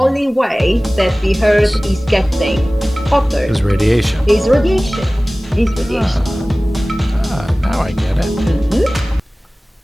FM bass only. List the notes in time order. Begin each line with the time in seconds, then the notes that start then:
0.85 B1
1.24 B1
1.58 F#1
1.83 B1
2.22 B1
2.47 B1
2.81 B1
3.21 B1
3.55 F#1
3.80 B1
4.19 B1
4.44 F#1
4.78 F#1
5.18 F#1
5.52 C#2
5.76 F#1
6.16 F#1
6.41 F#1
6.75 F#1
7.14 F#1
7.49 C#2
7.73 F#1
8.13 F#1
8.37 B1
8.72 B1
9.11 B1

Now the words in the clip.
only way that the earth is getting hotter is radiation. Is radiation. Is radiation. Ah. Ah, now I get it. Mm-hmm.